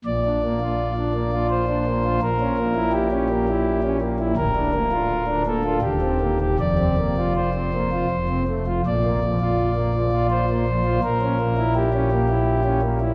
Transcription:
<<
  \new Staff \with { instrumentName = "Pipe organ" } { \time 3/4 \key bes \major \tempo 4 = 83 << { d''2 c''4 | bes'4 g'4. r8 | bes'4. a'8 g'4 | d''4 c''4. r8 |
d''2 c''4 | bes'4 g'4. r8 | } \\ { bes,16 d'16 bes16 f'8 d'16 bes16 f'8 d'16 bes16 f'16 | bes,16 des'16 bes16 fes'8 des'16 bes16 fes'8 des'16 bes16 fes'16 | d,16 d'16 bes16 f'8 d'16 bes16 f'16 ees,16 c'16 bes16 g'16 | f,16 c'16 bes16 f'8 c'16 bes16 f'16 f,16 c'16 a16 f'16 |
bes,16 bes16 f16 f'8 bes16 f16 f'8 bes16 f16 f'16 | bes,16 des'16 bes16 fes'8 des'16 bes16 fes'8 des'16 bes16 fes'16 | } >> }
  \new Staff \with { instrumentName = "Pipe organ" } { \clef bass \time 3/4 \key bes \major bes,,2. | bes,,2. | d,,2 ees,,4 | f,,2 f,,4 |
bes,,2. | bes,,2. | }
>>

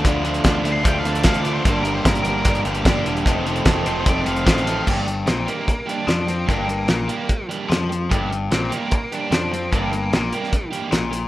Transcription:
<<
  \new Staff \with { instrumentName = "Lead electric guitar" } { \time 4/4 \key g \minor \tempo 4 = 149 r4 \tuplet 3/2 { r4 c'''8 g''8 f''8 d''8 f''8 d''8 c''8 } | \tuplet 3/2 { c''8 bes'8 c''8 bes'8 bes'4~ } bes'8 r4. | r4. c''8 d''8 f''8 f''4 | r4 c'8 bes4 d'4 c'8 |
bes8 bes2 r4. | r4 c'8 bes4 d'4 c'8 | bes8 bes2 r4. | }
  \new Staff \with { instrumentName = "Overdriven electric guitar" } { \time 4/4 \key g \minor <d a d' f'>8 <d a d' f'>8 <d a d' f'>8 <d a d' f'>8 <d a d' f'>8 <d a d' f'>8 <d a d' f'>8 <d a d' f'>8 | <g, d g bes d' g'>8 <g, d g bes d' g'>8 <g, d g bes d' g'>8 <g, d g bes d' g'>8 <g, d g bes d' g'>8 <g, d g bes d' g'>8 <g, d g bes d' g'>8 <g, d g bes d' g'>8 | <f c' ees' a'>8 <f c' ees' a'>8 <f c' ees' a'>8 <f c' ees' a'>8 <f c' ees' a'>8 <f c' ees' a'>8 <f c' ees' a'>8 <f c' ees' a'>8 | <g bes d' g'>8 r4 <g bes d' g'>8 r8 <g bes d' g'>8 r4 |
<g bes d' g'>8 r4 <g bes d' g'>8 r8 <g bes d' g'>8 r4 | <g bes d' g'>8 r4 <g bes d' g'>8 r8 <g bes d' g'>8 r4 | <g bes d' g'>8 r4 <g bes d' g'>8 r8 <g bes d' g'>8 r4 | }
  \new Staff \with { instrumentName = "Overdriven electric guitar" } { \clef bass \time 4/4 \key g \minor <d f a d'>8 <d f a d'>8 <d f a d'>8 <d f a d'>8 <d f a d'>8 <d f a d'>8 <d f a d'>8 <d f a d'>8 | <g, d g bes d'>8 <g, d g bes d'>8 <g, d g bes d'>8 <g, d g bes d'>8 <g, d g bes d'>8 <g, d g bes d'>8 <g, d g bes d'>8 <g, d g bes d'>8 | <f, c ees a c'>8 <f, c ees a c'>8 <f, c ees a c'>8 <f, c ees a c'>8 <f, c ees a c'>8 <f, c ees a c'>8 <f, c ees a c'>8 <f, c ees a c'>8 | g,4 bes,8 r4. f4 |
g,4 bes,8 r4. f4 | g,4 bes,8 r4. f4 | g,4 bes,8 r4. bes,4 | }
  \new Staff \with { instrumentName = "Picked electric bass" } { \clef bass \time 4/4 \key g \minor d,4 d,8 d,8 d,8 d,8 d,4 | g,,4 g,,8 g,,8 g,,8 g,,8 g,,8 e,,8 | f,,4 f,,8 f,,8 f,,8 f,,8 a,,4 | g,,4 bes,,8 r4. f,4 |
g,,4 bes,,8 r4. f,4 | g,,4 bes,,8 r4. f,4 | g,,4 bes,,8 r4. bes,,4 | }
  \new DrumStaff \with { instrumentName = "Drums" } \drummode { \time 4/4 <hh bd>8 hh16 hh16 <hh bd sn>8 hh8 <hh bd>8 <hh sn>16 hh16 <hh bd sn>16 hh16 hh8 | <hh bd>8 hh8 <hh bd sn>16 hh16 hh8 <hh bd>16 hh16 hh16 hh16 <hh bd sn>8 hh16 hh16 | <hh bd>8 hh16 hh16 <hh bd sn>8 hh8 <hh bd>8 hh16 hh16 <hh bd sn>16 hh16 hh8 | <cymc bd>8 hh8 <hh sn>8 hh8 <hh bd>8 hh8 <hh sn>8 <hh sn>8 |
<hh bd>8 hh8 <hh sn>8 hh8 <hh bd>8 hh8 <hh sn>8 hh8 | <hh bd>8 hh8 <hh sn>8 hh8 <hh bd>8 hh8 <hh sn>8 hh8 | <hh bd>8 hh8 <hh sn>8 hh16 sn16 <hh bd>8 hh8 <hh sn>8 hh8 | }
>>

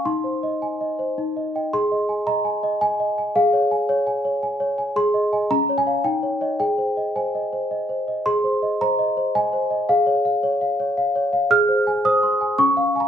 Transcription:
\new Staff \with { instrumentName = "Celesta" } { \time 3/4 \key aes \major \tempo 4 = 110 << { c'''2~ c'''8 r8 | c'''4 bes''4 aes''4 | f''2~ f''8 r8 | c'''4 bes''8 aes''8 g''4 |
g''4 aes''4 r4 | c'''4 bes''4 aes''4 | f''2~ f''8 r8 | f'''4 ees'''4 des'''8. bes''16 | } \\ { \tuplet 3/2 { ees'8 c''8 ees''8 aes''8 ees''8 c''8 ees'8 ees''8 <ees'' g''>8 } | \tuplet 3/2 { aes'8 ees''8 aes''8 ees''8 aes''8 ees''8~ ees''8 ees''8 aes''8 } | \tuplet 3/2 { aes'8 des''8 aes''8 des''8 aes''8 des''8 aes''8 des''8 aes''8 } | \tuplet 3/2 { aes'8 ees''8 <ees'' aes''>8 des'8 des''8 <des'' f''>8 ees'8 des''8 <des'' ees''>8 } |
\tuplet 3/2 { aes'8 c''8 ees''8 c''8 ees''8 c''8 ees''8 c''8 ees''8 } | \tuplet 3/2 { aes'8 c''8 ees''8 c''8 ees''8 c''8 ees''8 c''8 ees''8 } | \tuplet 3/2 { aes'8 des''8 f''8 des''8 f''8 des''8 f''8 des''8 f''8 } | \tuplet 3/2 { aes'8 c''8 aes''8 c''8 c'''8 aes''8 des'8 f''8 <f'' aes''>8 } | } >> }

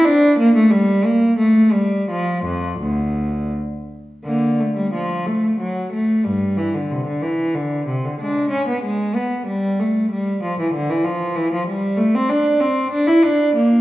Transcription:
\new Staff \with { instrumentName = "Cello" } { \clef bass \time 3/4 \key d \minor \tempo 4 = 93 d'8 bes16 a16 g8 bes8 a8 g8 | f8 f,8 d,4 r4 | <d bes>8 a16 g16 f8 a8 fis8 a8 | <g, g>8 e16 d16 c16 d16 e8 d8 c16 d16 |
<gis d'>8 cis'16 b16 gis8 b8 g8 a8 | g8 f16 e16 d16 e16 f8 e16 f16 g8 | a16 c'16 d'8 c'8 d'16 e'16 d'8 bes8 | }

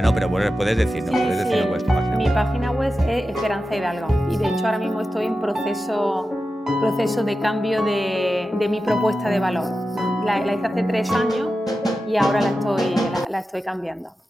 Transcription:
<<
  \new Staff \with { instrumentName = "Grand piano" } { \time 6/8 \key fis \minor \tempo 4. = 54 r4. fis''8 d''8 fis''8 | eis''4. cis'''4. | a''4. a''4. | b''4. cis'''4. |
b''4. b''4. | cis'''4. cis'''4. | }
  \new Staff \with { instrumentName = "Clean electric guitar" } { \time 6/8 \key fis \minor <b, fis d' fis' b'>8 <d' fis' b'>8 <fis d' fis' b'>8 <b, fis d' fis' b'>8 <fis d' fis' b'>8 <d' fis' b'>8 | <cis gis cis' eis' gis'>8 <cis' eis' gis'>8 <gis cis' eis' gis'>8 <cis gis cis' eis' gis'>8 <gis cis' eis' gis'>8 <cis' eis' gis'>8 | r2. | r2. |
r2. | r2. | }
  \new Staff \with { instrumentName = "Grand piano" } { \time 6/8 \key fis \minor b8 fis'8 b8 fis'8 b8 fis'8 | cis'8 gis'8 cis'8 gis'8 cis'8 gis'8 | fis8 cis'8 fis'8 cis'8 a'8 cis'8 | cis8 gis8 e'8 gis8 gis'8 gis8 |
b,8 fis8 b8 fis8 cis'8 fis8 | a8 e'8 cis''8 cis8 gis8 eis'8 | }
  \new Staff \with { instrumentName = "Fingered electric bass" } { \clef bass \time 6/8 \key fis \minor b,,2~ b,,8 b,,8 | cis,2~ cis,8 eis,,8 | r2. | r2. |
r2. | r2. | }
  \new DrumStaff \with { instrumentName = "Drums" } \drummode { \time 6/8 <hh bd>8 hh8 <hh bd>8 <hh ss>8 hh8 <hh bd>8 | <hh bd>8 hh8 <hh bd>8 <hh ss>8 hh8 <hh bd>8 | r4. r4. | r4. r4. |
r4. r4. | sn16 sn8 sn16 sn8 sn16 sn8 sn16 sn16 sn16 | }
>>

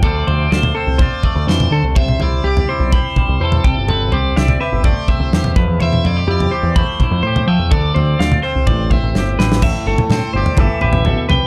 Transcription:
<<
  \new Staff \with { instrumentName = "Overdriven electric guitar" } { \time 4/4 \key a \minor \tempo 4 = 125 d''4 c''8 c''8 d''4 c''8. r16 | e''8 d''8 d''4 c''4 a'4 | b'8 d''4 e''8 c''4. r8 | e''8 d''8 d''4 c''4. e''8 |
d''4. c''2 r8 | r4 c''8 d''8 e''4. g''8 | }
  \new Staff \with { instrumentName = "Clean electric guitar" } { \time 4/4 \key a \minor a'8 c''8 d''8 a'8 c''8 d''4 a'8 | c''4 g'8 c''8 b''4 c''8 g''8 | a'8 c''8 e''8 b'8 d''8 e''4 b'8 | c''4 g'8 c''8 b''4 c''8 g''8 |
a'8 c''8 f''8 c''8 d''8 e''4 b'8 | e''8 a'4 c''8 a'8 b'8 a'8 b'8 | }
  \new Staff \with { instrumentName = "Clean electric guitar" } { \time 4/4 \key a \minor << { <a c' f' c''>8 c'8 f'8 c'8 f'2 | r8 e'8 g'8 e'8 g'4 e'8 r8 | c'8 g'8 c'8 g'4 c'8 g'8 r8 | e'8 e'16 g'16 e'8 g'4 e'8 g'8 r8 |
r8 c'8 f'8 c'4 c'8 g'8 c'8~ | c'4 c'8 g'4 g'4. | } \\ { d2~ d8 a8 e8 d8 | c2~ c8 g4 c8~ | c2 a4. f8~ | f2 a4. f8 |
d2 a,2 | a,8 a4. e4 b,8 c8 | } >> }
  \new Staff \with { instrumentName = "Picked electric bass" } { \clef bass \time 4/4 \key a \minor d,8 d,8 d,8 r16 c,8 r8 d,16 f,8 d16 c,16 | c,8 c,8 c,8 r16 b,,8 r8 c,16 e,8 c,16 g,,16~ | g,,8 c,8 c,8 r16 g,,8 r8 c,16 e,8 f,16 e,16~ | e,8 f,8 f,8 r16 e,8 r8 f,16 a,8 f16 e,16 |
d,8 d,8 d,8 r16 c,16 a,,8. a,,16 g,,8 a,,8 | a,,16 r16 g,,16 r16 a,16 r16 g,,16 r16 g,,16 r16 a,,8 a,,16 r16 c,16 r16 | }
  \new DrumStaff \with { instrumentName = "Drums" } \drummode { \time 4/4 <bd tomfh>8 tomfh8 sn16 <tomfh toml>8. <bd tomfh>8 <bd tomfh>8 sn16 <tomfh toml>8. | <bd tomfh>16 toml16 tomfh8 r16 tomfh8. <bd tomfh>8 <bd tomfh toml>8 r16 <tomfh toml>16 bd8 | tomfh8 tomfh8 sn16 <tomfh toml>8. <bd tomfh>8 <bd tomfh>8 sn16 <tomfh toml>16 bd8 | tomfh16 toml16 tomfh8 r16 tomfh8. <bd tomfh>8 <bd tomfh toml>8 r16 <tomfh toml>8. |
<bd tomfh>8 tomfh8 sn16 <tomfh toml>8. <bd tomfh>8 <bd tomfh>8 sn8 sn16 sn16 | <cymc bd tomfh>8. <tomfh toml>16 <sn toml>8. tomfh16 <bd tomfh>8 tomfh16 tomfh16 tomfh8 <tomfh toml>8 | }
>>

